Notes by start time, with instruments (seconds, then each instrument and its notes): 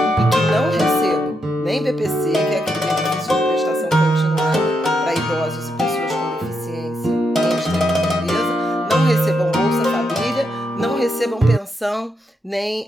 Already playing: bouzouki F#3 D5
0.02 darbuka tek
0.17 steel-string acoustic guitar A2, darbuka tek, darbuka dum
0.32 bouzouki D#3 C5, darbuka tek
0.49 darbuka tek
0.64 darbuka tek
0.79 bouzouki F#3 D5, steel-string acoustic guitar A3 D4 F#4, darbuka tek
0.96 darbuka tek
1.11 darbuka tek
1.26 darbuka tek
1.43 steel-string acoustic guitar D3
2.04 steel-string acoustic guitar D3 A3 F#4
2.35 bouzouki G3 D#5
2.66 steel-string acoustic guitar A2, bouzouki F#3 D5
2.75 bouzouki F#3 D5
2.81 bouzouki F#3 D5
2.87 bouzouki F#3 D5
2.96 bouzouki F#3 D5
3.04 bouzouki F#3 D5
3.12 bouzouki F#3 D5
3.28 bouzouki F#3 C5, steel-string acoustic guitar A3 D4 F#4
3.91 bouzouki D#3 A#4, steel-string acoustic guitar D#3
4.37 bouzouki D3 A#4
4.52 bouzouki C3 A4, steel-string acoustic guitar C4 G4 D#5
4.84 bouzouki D3 A#4
5.15 steel-string acoustic guitar A#2, bouzouki D#3 A#4
5.79 bouzouki A#3 G4, steel-string acoustic guitar C4 D#4 G4
6.10 bouzouki C3 A4
6.41 steel-string acoustic guitar A#2
7.04 steel-string acoustic guitar A#3 D4 F4
7.36 bouzouki G3 D#5
7.43 bouzouki G3 D#5
7.51 bouzouki G3 D#5
7.58 bouzouki G3 D#5
7.65 steel-string acoustic guitar F2, bouzouki G3 D#5
7.73 bouzouki G3 D#5
7.81 bouzouki G3 D#5
7.89 bouzouki G3 D#5
7.95 bouzouki G3 D#5
8.03 bouzouki G3 D#5
8.10 bouzouki G3 D#5
8.28 bouzouki F3 D5, steel-string acoustic guitar A#3 D4 F4
8.91 bouzouki D#3 C5, steel-string acoustic guitar D#3
9.53 bouzouki D#3 A#4, steel-string acoustic guitar A#3 D#4 G4
9.84 bouzouki D#3 C5
10.10 bouzouki G3 D#5
10.16 steel-string acoustic guitar A#2, bouzouki G3 D5
10.79 steel-string acoustic guitar A#3 D#4 G4
11.41 steel-string acoustic guitar D3, darbuka dum